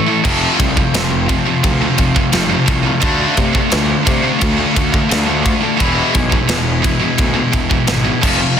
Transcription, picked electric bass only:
0.25 0.46 F1 loud
0.59 0.80 C2 medium
0.95 1.36 F1 loud
1.64 1.85 D2 medium
1.99 2.19 F1 medium
2.35 2.55 F1 medium
2.68 2.89 C2 loud
3.03 3.24 D2 medium
3.38 3.59 C3 loud
3.73 3.94 D2 loud
4.07 4.28 C3 medium
4.42 4.63 D2 loud
4.77 4.98 D2 medium
5.12 5.53 D2 medium
5.81 6.01 E1 medium
6.15 6.36 B1 medium
6.49 6.91 E1 medium
7.19 7.40 D2 loud
7.54 7.74 E1 medium
7.88 8.09 G#1 medium
8.23 8.44 F1 medium

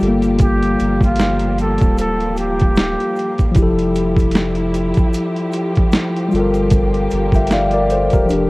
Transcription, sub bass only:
0.02 0.76 G1 medium
0.81 1.78 G1 medium
1.82 2.96 D1 loud
3.56 4.93 F1 medium
6.33 7.08 G1 medium
7.13 8.10 G1 medium
8.14 8.28 D1 medium
8.31 8.50 F1 loud

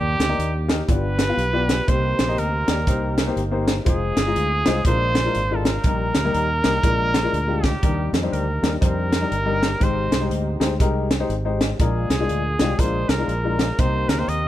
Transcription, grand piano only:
0.00 0.65 D#3 medium
0.00 0.16 A#3 medium
0.00 0.16 D#4 medium
0.00 0.16 G4 medium
0.00 0.16 D5 medium
0.29 0.50 A#3 medium
0.29 0.50 D#4 medium
0.29 0.50 G4 medium
0.29 0.50 D5 medium
0.68 0.80 A#3 medium
0.68 0.80 D#4 medium
0.68 0.80 G4 medium
0.68 0.80 A#4 medium
0.88 1.64 G2 medium
0.88 1.15 B3 medium
0.88 1.15 F4 medium
0.88 1.15 G4 medium
0.88 1.16 D5 medium
1.28 1.40 B3 medium
1.28 1.41 F4 medium
1.28 1.41 G4 medium
1.28 1.41 F5 medium
1.53 1.76 B3 medium
1.53 1.76 F4 medium
1.53 1.76 G4 medium
1.53 1.76 D5 medium
1.87 2.64 C3 medium
1.87 2.14 A#3 medium
1.87 2.14 D#4 medium
1.87 2.14 G4 medium
1.87 2.15 C5 medium
2.27 2.48 A#3 medium
2.27 2.49 D#4 medium
2.27 2.49 G4 medium
2.27 2.49 D#5 medium
2.68 2.79 A#3 medium
2.68 2.79 D#4 medium
2.68 2.79 G4 medium
2.68 2.79 D5 medium
2.88 3.14 A#3 medium
2.88 3.14 D#4 medium
2.88 3.14 G4 medium
2.88 3.14 C5 medium
3.27 3.39 A#3 medium
3.27 3.39 D#4 medium
3.27 3.39 G4 medium
3.27 3.39 C5 medium
3.51 3.74 A#3 medium
3.51 3.74 D#4 medium
3.51 3.74 G4 medium
3.51 3.74 C5 medium
3.85 4.12 G#3 medium
3.85 4.12 D#4 medium
3.85 4.13 F4 medium
3.85 4.13 C5 medium
4.26 4.47 G#3 medium
4.26 4.47 D#4 medium
4.26 4.48 F4 medium
4.26 4.48 D#5 medium
4.66 4.77 G#3 medium
4.66 4.78 D#4 medium
4.66 4.77 F4 medium
4.66 4.77 C5 loud
4.86 5.62 A#2 medium
4.86 5.13 G#3 medium
4.86 5.13 D4 medium
4.86 5.13 F4 medium
4.86 5.13 A#4 medium
5.25 5.37 G#3 medium
5.25 5.38 D4 medium
5.25 5.38 F4 medium
5.25 5.38 A#4 medium
5.51 5.73 G#3 medium
5.51 5.73 D4 medium
5.51 5.73 F4 medium
5.51 5.73 A#4 medium
5.85 6.61 A#2 medium
5.85 6.12 G3 medium
5.85 6.12 A#3 medium
5.85 6.12 D#4 medium
5.85 6.12 A#4 medium
6.24 6.46 G3 medium
6.24 6.45 A#3 medium
6.24 6.46 D#4 medium
6.24 6.46 A#4 medium
6.65 6.76 G3 medium
6.65 6.76 A#3 medium
6.65 6.76 D#4 medium
6.65 6.76 A#4 medium
6.83 7.60 A#2 medium
6.83 7.10 G#3 medium
6.83 7.11 D4 medium
6.83 7.11 F4 medium
6.83 7.11 A#4 medium
7.23 7.36 G#3 medium
7.23 7.36 D4 medium
7.23 7.36 F4 medium
7.23 7.36 A#4 medium
7.47 7.71 G#3 medium
7.47 7.71 D4 medium
7.47 7.71 F4 medium
7.47 7.71 G4 medium
7.83 8.59 D#3 medium
7.83 8.10 G3 medium
7.83 8.10 D4 medium
7.83 8.10 D#4 medium
7.83 8.10 A#4 medium
8.23 8.44 G3 medium
8.23 8.44 D4 medium
8.23 8.44 D#4 medium
8.23 8.44 C5 medium
8.62 8.74 G3 medium
8.62 8.74 D4 medium
8.62 8.74 D#4 medium
8.62 8.74 A#4 medium
8.81 9.09 G3 medium
8.81 9.08 D4 medium
8.81 9.08 D#4 medium
8.81 9.09 C5 medium
9.21 9.34 G3 medium
9.21 9.34 D4 medium
9.21 9.34 D#4 medium
9.21 9.34 A#4 medium
9.45 9.69 G3 medium
9.45 9.69 D4 medium
9.45 9.69 D#4 medium
9.45 9.69 A#4 medium
9.80 10.57 G#2 medium
9.80 10.08 G#3 medium
9.80 10.08 D#4 medium
9.80 10.08 G4 medium
9.80 10.08 C5 medium
10.20 10.42 G#3 medium
10.20 10.42 D#4 medium
10.20 10.43 G4 medium
10.20 10.43 C5 medium
10.60 10.72 G#3 medium
10.60 10.72 D#4 medium
10.60 10.72 G4 medium
10.60 10.72 C5 medium
10.80 11.07 G#3 medium
10.80 11.08 D#4 medium
10.80 11.08 G4 medium
10.80 11.08 A#4 medium
11.20 11.33 G#3 medium
11.20 11.33 D#4 medium
11.20 11.33 G4 medium
11.20 11.33 C5 medium
11.45 11.68 G#3 medium
11.45 11.68 D#4 medium
11.45 11.68 G4 medium
11.45 11.68 C5 medium
11.80 12.56 A#2 medium
11.80 12.07 G#3 medium
11.80 12.07 D4 medium
11.80 12.07 F4 medium
11.80 12.07 A#4 medium
12.20 12.41 G#3 medium
12.20 12.41 D4 medium
12.20 12.41 F4 medium
12.20 12.42 G#4 medium
12.60 12.71 G#3 medium
12.60 12.71 D4 medium
12.60 12.72 F4 medium
12.60 12.72 G4 medium
12.78 13.06 G#3 medium
12.78 13.06 D4 medium
12.78 13.06 F4 medium
12.78 13.06 A#4 medium
13.18 13.31 G#3 medium
13.18 13.31 D4 medium
13.18 13.31 F4 medium
13.18 13.32 A#4 medium
13.44 13.67 G#3 medium
13.44 13.67 D4 medium
13.44 13.67 F4 medium
13.44 13.67 A#4 medium
13.78 14.48 C3 medium
13.78 14.05 A#3 medium
13.78 14.05 D#4 medium
13.78 14.06 G4 medium
13.78 14.06 C5 medium
14.18 14.39 A#3 medium
14.18 14.39 D#4 medium
14.18 14.40 G4 medium
14.18 14.40 A#4 medium

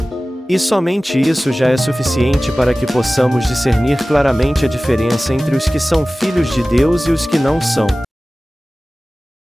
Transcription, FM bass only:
2.33 2.53 A#1 loud
2.61 2.81 A#1 loud
3.04 3.13 A#1 medium
3.17 3.37 A#2 loud
3.45 3.64 A#1 loud
3.72 3.92 C2 medium
4.15 4.24 A#1 loud
4.28 4.38 C#2 medium
4.42 4.52 D2 medium
4.56 4.75 D#2 loud
4.84 5.03 D#2 loud
5.26 5.35 D#2 loud
5.39 5.59 D#3 medium
5.67 5.96 D#2 loud
5.94 6.14 F2 medium
6.37 6.46 D#2 loud
6.50 6.60 G#1 loud
6.65 6.74 A1 medium
6.78 6.98 A#1 loud
7.06 7.25 A#1 loud
7.48 7.57 A#1 medium
7.61 7.81 A#2 loud
7.89 8.05 A#1 loud

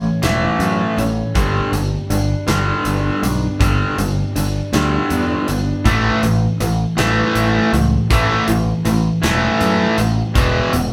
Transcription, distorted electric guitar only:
5.85 6.21 A2 medium
5.85 6.21 E3 medium
5.85 6.21 A3 loud
6.23 6.57 A2 medium
6.23 6.57 E3 medium
6.60 6.94 A2 medium
6.60 6.94 E3 medium
6.97 7.70 A2 medium
6.97 7.71 E3 medium
6.97 7.71 A3 medium
7.73 8.07 A2 medium
7.73 8.07 E3 medium
8.10 8.46 A2 medium
8.10 8.46 E3 medium
8.10 8.47 A3 loud
8.49 8.82 A2 medium
8.49 8.82 E3 medium
8.86 9.19 A2 medium
8.86 9.20 E3 medium
9.23 9.96 A2 medium
9.23 9.96 E3 medium
9.23 9.96 A3 loud
9.98 10.32 A2 medium
9.98 10.32 E3 medium
10.36 10.71 E2 medium
10.36 10.71 B2 loud
10.36 10.72 E3 loud
10.73 10.92 E2 medium
10.73 10.92 B2 medium

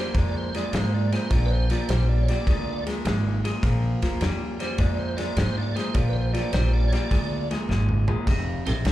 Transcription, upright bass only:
0.15 0.51 F2 medium
0.72 1.09 G#2 medium
1.31 1.67 A#1 medium
1.89 2.25 A#1 medium
2.47 2.83 D2 medium
3.05 3.41 G#1 medium
3.63 3.88 A#1 medium
4.02 4.14 D2 medium
4.21 4.57 F2 loud
4.79 5.16 F2 medium
5.36 5.73 G#2 medium
5.95 6.31 A#1 medium
6.53 6.89 A#1 medium
7.11 7.48 D2 medium
7.69 8.05 G#1 medium
8.27 8.52 F1 medium
8.67 8.78 A1 medium
8.85 8.92 C2 medium

